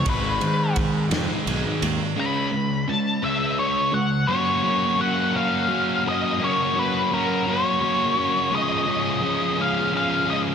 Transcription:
0.06 fingered electric bass G#1, distorted electric guitar G#2 D#3 G#3, lead electric guitar B4, kick, ride
0.40 fingered electric bass G#2, distorted electric guitar G#2 D#3, ride
0.76 distorted electric guitar G#2 D#3, kick, ride
1.10 fingered electric bass F2, distorted electric guitar G#2 D#3 G#3, snare, ride
1.46 fingered electric bass B1, ride
1.82 fingered electric bass D#2, distorted electric guitar G#2 D#3, ride
2.17 distorted electric guitar C#3 G#3 C#4, lead electric guitar B5
2.53 distorted electric guitar C#3 G#3
2.88 distorted electric guitar C#3 G#3, lead electric guitar A5
3.22 distorted electric guitar C#3 G#3 C#4, lead electric guitar E5
3.59 lead electric guitar C#5
3.92 distorted electric guitar C#3 G#3, lead electric guitar F#5
4.27 distorted electric guitar F#3 A#3 C#4, lead electric guitar C#5
4.31 distorted electric guitar F#4
4.63 distorted electric guitar A#3 C#4 F#4
4.98 distorted electric guitar F#3 A#3 C#4 F#4, lead electric guitar F#5
5.34 distorted electric guitar A#3 C#4 F#4, lead electric guitar F5
5.68 distorted electric guitar F#3 A#3 C#4 F#4
6.04 distorted electric guitar A#3 C#4 F#4
6.08 lead electric guitar D#5
6.38 distorted electric guitar F#3 A#3 C#4 F#4
6.44 lead electric guitar C#5
6.74 distorted electric guitar A#3 C#4 F#4
6.79 lead electric guitar B4
7.10 distorted electric guitar F#3 A#3 C#4 F#4, lead electric guitar A#4
7.47 distorted electric guitar A#3 C#4 F#4, lead electric guitar C#5
7.81 distorted electric guitar F#3 A#3 C#4 F#4
8.15 distorted electric guitar A#3 C#4 F#4
8.50 distorted electric guitar F3 G#3 C#4 G#4
8.55 lead electric guitar D#5
8.86 distorted electric guitar G#3 C#4 G#4
9.22 distorted electric guitar F3 G#3 C#4 G#4
9.57 distorted electric guitar G#3 C#4 G#4
9.62 lead electric guitar F5
9.92 distorted electric guitar F3 G#3 C#4 G#4
9.97 lead electric guitar F5
10.27 distorted electric guitar G#3 C#4 G#4, lead electric guitar D#5

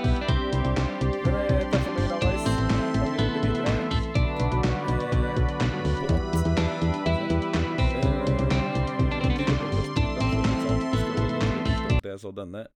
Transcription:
Already playing: tine electric piano G3 B3 E4 G4 B4, clean electric guitar B3, analog synth pad G4 B4 E5 B5
0.04 fm bass B1, kick, open hi-hat
0.16 closed hi-hat
0.21 clean electric guitar D4
0.28 fm bass C2, tine electric piano G3 C4 D4 G4 C5, clean electric guitar C4, analog synth pad D5 C6, kick, closed hi-hat
0.53 fm bass C2, closed hi-hat
0.65 fm bass C2, tine electric piano G3 C4 D4 G4 C5, closed hi-hat
0.77 fm bass C2, snare, clap, closed hi-hat
1.01 fm bass C2, closed hi-hat
1.13 closed hi-hat
1.25 fm bass C2, tine electric piano G3 C4 D4 G4 C5, kick, closed hi-hat
1.49 fm bass C2, tine electric piano G3 C4 D4 G4 C5, kick, closed hi-hat
1.61 closed hi-hat
1.73 fm bass C2, snare, clap, closed hi-hat
1.86 tine electric piano G3 C4 D4 G4 D5
1.98 fm bass G1, open hi-hat
2.10 closed hi-hat
2.22 fm bass A1, tine electric piano E3 A3 C4 E4 A4, clean electric guitar D4, analog synth pad A4 E5, kick, closed hi-hat
2.46 fm bass A1, clean electric guitar C4, closed hi-hat
2.58 fm bass A1, tine electric piano E3 A3 C4 E4 A4, closed hi-hat
2.70 fm bass A1, snare, clap, closed hi-hat
2.94 fm bass A1, closed hi-hat
3.07 closed hi-hat
3.19 fm bass A1, tine electric piano E3 A3 C4 E4 A4, clean electric guitar B3, closed hi-hat
3.43 fm bass A1, tine electric piano C3 E3 A3 E4 A4, closed hi-hat
3.55 closed hi-hat
3.67 fm bass A1, snare, clap, closed hi-hat
3.79 tine electric piano E3 A3 C4 E4 A4
3.91 fm bass A1, clean electric guitar A3, kick, open hi-hat
4.03 closed hi-hat
4.15 fm bass B1, tine electric piano D3 F#3 B3 D4 F#4, clean electric guitar D4, analog synth pad F#4 B4 D5 B5, kick, closed hi-hat
4.40 fm bass B1, closed hi-hat
4.52 fm bass B1, tine electric piano D3 F#3 B3 D4 F#4, closed hi-hat
4.64 fm bass B1, snare, clap, closed hi-hat
4.88 fm bass B1, closed hi-hat
5.00 closed hi-hat
5.12 fm bass B1, tine electric piano D3 F#3 B3 D4 F#4, kick, closed hi-hat
5.36 fm bass B1, tine electric piano D3 F#3 B3 D4 F#4, kick, closed hi-hat
5.49 closed hi-hat
5.61 fm bass B1, snare, clap, closed hi-hat
5.73 tine electric piano D3 F#3 B3 D4 F#4
5.85 fm bass D2, open hi-hat
5.97 closed hi-hat
6.09 fm bass E2, tine electric piano E3 G3 B3 E4 G4, analog synth pad G3 B4 E5, kick, closed hi-hat
6.33 fm bass E2, closed hi-hat
6.45 fm bass E2, tine electric piano E3 G3 B3 E4 G4, closed hi-hat
6.57 fm bass E2, clean electric guitar D4, snare, clap, closed hi-hat
6.82 fm bass E2, closed hi-hat
6.94 closed hi-hat
7.06 fm bass E2, tine electric piano E3 G3 B3 E4 G4, clean electric guitar E4, closed hi-hat
7.30 fm bass E2, tine electric piano E3 G3 B3 E4 G4, closed hi-hat
7.42 closed hi-hat
7.54 fm bass E2, snare, clap, closed hi-hat
7.67 tine electric piano E3 G3 B3 E4 F#4
7.78 fm bass B1, clean electric guitar C4, kick, open hi-hat
7.90 closed hi-hat
8.03 fm bass C2, tine electric piano D3 G3 C4 D4 G4, analog synth pad G3 D5 C6, kick, closed hi-hat
8.27 fm bass C2, closed hi-hat
8.39 fm bass C2, tine electric piano D3 G3 C4 D4 G4, closed hi-hat
8.51 fm bass C2, clean electric guitar C4, snare, clap, closed hi-hat
8.75 fm bass C2, closed hi-hat
8.87 closed hi-hat
8.99 fm bass C2, tine electric piano D3 G3 C4 D4 G4, kick, closed hi-hat
9.12 clean electric guitar D4
9.21 fm bass C2, tine electric piano D3 G3 C4 D4 F#4, clean electric guitar C4, kick, closed hi-hat
9.30 clean electric guitar B3
9.36 clean electric guitar C4, closed hi-hat
9.48 fm bass C2, snare, clap, closed hi-hat
9.60 tine electric piano D3 G3 C4 D4 G4
9.72 fm bass G1, open hi-hat
9.84 closed hi-hat
9.96 fm bass A1, tine electric piano E3 A3 C4 E4 A4, clean electric guitar D4, analog synth pad A4 E5, kick, closed hi-hat
10.20 fm bass A1, clean electric guitar C4, closed hi-hat
10.32 fm bass A1, tine electric piano E3 A3 C4 E4 A4, closed hi-hat
10.45 fm bass A1, snare, clap, closed hi-hat
10.69 fm bass A1, closed hi-hat
10.81 closed hi-hat
10.93 fm bass A1, tine electric piano E3 A3 C4 E4 A4, clean electric guitar B3, closed hi-hat
11.17 fm bass A1, tine electric piano C3 E3 A3 E4 A4, closed hi-hat
11.29 closed hi-hat
11.41 fm bass A1, snare, clap, closed hi-hat
11.53 tine electric piano E3 A3 C4 E4 A4
11.65 fm bass A1, clean electric guitar A3, kick, open hi-hat
11.78 closed hi-hat
11.89 fm bass B1, tine electric piano D3 F#3 B3 D4 F#4, clean electric guitar D4, analog synth pad B4 D5 F#5 D6, kick, closed hi-hat

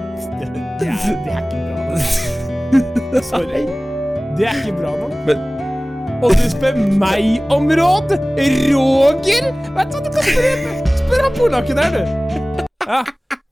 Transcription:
Already playing: steel-string acoustic guitar E2 E3 G3 B3 F#4, soft synth lead E5
0.32 steel-string acoustic guitar B2, soft synth lead F#5
0.56 steel-string acoustic guitar B3
0.79 steel-string acoustic guitar E3
1.04 steel-string acoustic guitar F#4
1.26 steel-string acoustic guitar E2 F#4, soft synth lead E5
1.53 steel-string acoustic guitar B3
1.75 steel-string acoustic guitar E3 F#4, soft synth lead E5
2.23 steel-string acoustic guitar B2, soft synth lead D5
2.49 steel-string acoustic guitar B3
2.72 steel-string acoustic guitar E3
2.95 steel-string acoustic guitar F#4
3.18 steel-string acoustic guitar D2 F#4, soft synth lead C5
3.42 steel-string acoustic guitar C4
3.67 steel-string acoustic guitar D3 F#4, soft synth lead D5
4.15 steel-string acoustic guitar A2, soft synth lead E5
4.40 steel-string acoustic guitar C4
4.63 steel-string acoustic guitar D3, soft synth lead D5
4.87 steel-string acoustic guitar F#4
5.11 steel-string acoustic guitar D2 F#4, soft synth lead E5
5.35 steel-string acoustic guitar C4
5.58 steel-string acoustic guitar D3 F#4, soft synth lead F#5
6.06 steel-string acoustic guitar A2, soft synth lead E5
6.31 steel-string acoustic guitar C4
6.53 steel-string acoustic guitar D3, soft synth lead D5
6.79 steel-string acoustic guitar F#4
7.02 steel-string acoustic guitar D2 E4, soft synth lead D5
7.27 steel-string acoustic guitar D4
7.50 steel-string acoustic guitar D3 E4
7.98 steel-string acoustic guitar A2
8.22 steel-string acoustic guitar D4
8.45 steel-string acoustic guitar D3
8.70 steel-string acoustic guitar E4
8.92 steel-string acoustic guitar D2 E4
9.18 steel-string acoustic guitar D4
9.41 steel-string acoustic guitar D3 E4, soft synth lead E5
9.90 steel-string acoustic guitar A2, soft synth lead D5
10.14 steel-string acoustic guitar D4
10.38 steel-string acoustic guitar D3, soft synth lead D5
10.63 steel-string acoustic guitar E4
10.85 upright bass D2, steel-string acoustic guitar D2, soft synth lead C#5, kick, snare, crash
11.11 steel-string acoustic guitar A3
11.33 steel-string acoustic guitar D4, soft synth lead D5, snare
11.58 steel-string acoustic guitar F#4
11.81 steel-string acoustic guitar A3, soft synth lead E5, snare
12.05 steel-string acoustic guitar D3, snare
12.29 steel-string acoustic guitar A3, soft synth lead F#5, snare
12.54 steel-string acoustic guitar D4

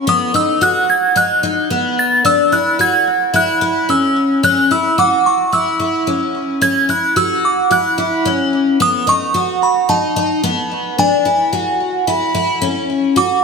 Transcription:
0.07 twelve-string acoustic guitar B3, synth bell D#6
0.34 twelve-string acoustic guitar D#4, synth bell E6
0.61 twelve-string acoustic guitar F#4, synth bell F#6
0.90 synth bell G#6
1.16 twelve-string acoustic guitar D#4, synth bell F#6
1.43 twelve-string acoustic guitar D#4
1.70 twelve-string acoustic guitar B3
1.99 synth bell A6
2.25 twelve-string acoustic guitar D4, synth bell E6
2.52 twelve-string acoustic guitar E4, synth bell F#6
2.79 twelve-string acoustic guitar F#4, synth bell G#6
3.34 twelve-string acoustic guitar E4, synth bell F#6
3.61 twelve-string acoustic guitar E4
3.89 twelve-string acoustic guitar C#4, synth bell E6
4.43 twelve-string acoustic guitar C#4, synth bell F#6
4.71 twelve-string acoustic guitar E4, synth bell E6
4.98 twelve-string acoustic guitar F#4, synth bell D6
5.26 synth bell C#6
5.53 twelve-string acoustic guitar E4, synth bell E6
5.80 twelve-string acoustic guitar E4
6.07 twelve-string acoustic guitar C#4
6.62 twelve-string acoustic guitar C#4, synth bell G#6
6.89 twelve-string acoustic guitar E4, synth bell F#6
7.16 twelve-string acoustic guitar F#4, synth bell E6
7.45 synth bell D6
7.71 twelve-string acoustic guitar E4, synth bell F#6
7.98 twelve-string acoustic guitar E4
8.25 twelve-string acoustic guitar C#4
8.80 twelve-string acoustic guitar B3, synth bell D#6
9.07 twelve-string acoustic guitar D#4, synth bell C#6
9.34 twelve-string acoustic guitar F#4
9.63 synth bell B5
9.89 twelve-string acoustic guitar D#4, synth bell A5
10.16 twelve-string acoustic guitar D#4
10.44 twelve-string acoustic guitar B3
10.98 twelve-string acoustic guitar D4, synth bell G#5
11.25 twelve-string acoustic guitar E4
11.53 twelve-string acoustic guitar F#4
12.07 twelve-string acoustic guitar E4
12.35 twelve-string acoustic guitar E4
12.62 twelve-string acoustic guitar C#4
13.16 twelve-string acoustic guitar F#4, synth bell D6

